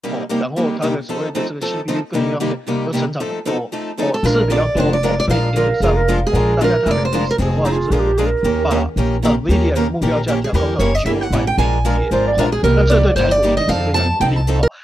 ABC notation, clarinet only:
X:1
M:4/4
L:1/16
Q:"Swing" 1/4=229
K:Bbmix
V:1 name="Clarinet"
z16 | z16 | z16 | z16 |
z16 | z4 B4 A2 B3 z3 | z16 | z4 E F3 A G3 A B3- |
B4- B z8 z3 | z16 | z16 | z4 B4 c2 d3 z3 |
z16 | z16 |]